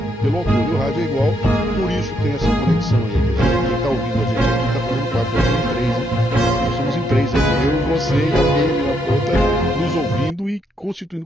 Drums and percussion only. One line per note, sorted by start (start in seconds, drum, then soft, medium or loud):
0.21 taiko mid medium
0.46 taiko medium
1.19 taiko mid medium
1.44 taiko loud
2.18 taiko mid medium
2.42 taiko medium
2.67 taiko high medium
2.91 taiko mid loud
3.15 taiko low loud
3.39 taiko loud
4.15 taiko mid medium
4.39 taiko medium
5.14 taiko mid medium
5.38 taiko loud
6.12 taiko mid medium
6.37 taiko medium
7.11 taiko mid medium
7.35 taiko loud
8.09 taiko mid medium
8.35 taiko medium
9.09 taiko mid medium
9.34 taiko loud
9.61 taiko rim soft
10.11 taiko mid medium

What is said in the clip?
pelo autor. E o rádio é igual, por isso tem essa conexão aí. Quer dizer, quem está ouvindo a gente aqui está fazendo parte. Nós estamos em três, né? Nós somos em três aqui, eu e você e alguém ali na ponta nos ouvindo e constituindo.